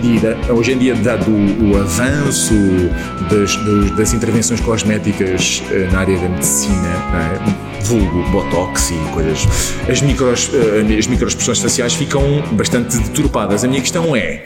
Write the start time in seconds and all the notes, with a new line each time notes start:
Already playing: C#2 C#3 G#3 C#4 F4 C#5 F5 F6
0.04 closed hi-hat, shaker
0.16 C#3, snare, closed hi-hat, shaker
0.30 shaker
0.42 C#4, kick, closed hi-hat, shaker
0.56 closed hi-hat, shaker
0.68 C#2 F4, closed hi-hat, shaker
0.82 shaker
0.94 G#1 C#4, closed hi-hat, shaker
1.08 closed hi-hat
1.20 C#2 G#3, snare, closed hi-hat, shaker
1.34 shaker
1.47 D#2 C#4, snare, shaker
1.60 floor tom
1.72 E2 E3 G3 B3 E4 B4 E5 D6, kick, crash, shaker
1.87 shaker
1.99 G3 G6, closed hi-hat, shaker
2.13 G6, snare
2.25 E3, snare, closed hi-hat, shaker
2.38 shaker
2.51 B3, kick, closed hi-hat, shaker
2.65 closed hi-hat
2.78 E2 E4, closed hi-hat, shaker
2.90 G6, kick, shaker
3.03 B1 B3 E6, closed hi-hat, shaker
3.17 closed hi-hat
3.30 G3, snare, closed hi-hat, shaker
3.43 shaker
3.56 B3, closed hi-hat, shaker
3.69 closed hi-hat, shaker
3.81 E2 E3, kick, closed hi-hat, shaker
3.95 shaker
4.07 G3, kick, closed hi-hat, shaker
4.22 snare, closed hi-hat
4.34 E3, snare, closed hi-hat, shaker
4.47 shaker
4.59 B3, kick, closed hi-hat, shaker
4.73 closed hi-hat, shaker
4.85 E2 E4, closed hi-hat, shaker
4.98 shaker
5.12 B1 B3, closed hi-hat, shaker
5.26 closed hi-hat
5.38 G3, snare, closed hi-hat, shaker
5.51 shaker
5.64 B3 G6, closed hi-hat, shaker
5.77 closed hi-hat, shaker
5.90 C#2 C#3 G#3 C#4 F4 C#5 F5 C#6, kick, closed hi-hat, shaker
6.03 B5, shaker
6.16 G#3 G5, closed hi-hat, shaker
6.30 C#5
6.41 C#3 B4, snare, closed hi-hat, shaker
6.55 shaker
6.69 C#4 G#4, kick, closed hi-hat
6.81 closed hi-hat, shaker
6.94 C#2 F4, closed hi-hat, shaker
7.07 kick, shaker
7.20 G#1 C#4, closed hi-hat, shaker
7.35 closed hi-hat
7.46 G#3, snare, closed hi-hat, shaker
7.60 shaker
7.73 C#4, closed hi-hat, shaker
7.86 closed hi-hat, shaker
7.99 C#2 C#3 D#5 B5, kick, closed hi-hat, shaker
8.12 shaker
8.25 G#3, kick, closed hi-hat, shaker
8.39 snare, closed hi-hat, shaker
8.51 C#3, snare, closed hi-hat, shaker
8.65 shaker
8.77 C#4, kick, closed hi-hat, shaker
8.91 closed hi-hat, shaker
9.03 C#2 F4 G5, snare, shaker
9.16 C#5, kick, shaker
9.29 G#1 C#4 B4, shaker
9.44 kick
9.55 G#3 C#5, kick, shaker
9.68 shaker
9.82 C#4 E5, floor tom, shaker
9.97 snare
10.08 E1 E2 E3 G3 B3 G4 B4, kick, crash, shaker
10.22 shaker
10.35 closed hi-hat, shaker
10.61 D2 D3, snare, closed hi-hat, shaker
10.74 shaker
10.87 B1 B2, kick, closed hi-hat, shaker
11.00 snare, shaker
11.13 E1 E2, kick, closed hi-hat, shaker
11.26 shaker
11.40 G1 G2, closed hi-hat, shaker
11.66 E1 E2, snare, closed hi-hat, shaker
11.79 shaker
11.92 closed hi-hat, shaker
12.05 shaker
12.18 E1 E2, kick, closed hi-hat, shaker
12.32 shaker
12.45 closed hi-hat, shaker
12.71 D2 D3, snare, closed hi-hat, shaker
12.97 B1 B2, kick, closed hi-hat, shaker
13.11 shaker
13.24 E1 E2, kick, closed hi-hat, shaker
13.37 shaker
13.50 G1 G2, closed hi-hat, shaker
13.76 E1 E2, snare, closed hi-hat, shaker
13.90 shaker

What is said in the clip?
dia, hoje em dia dado o, o avanço das, dos- das intervenções cosméticas eh, na área da medicina, não é? vulgo, botox e coisas, as, micros, eh, as microexpressões faciais ficam bastante deturpadas. A minha questão é,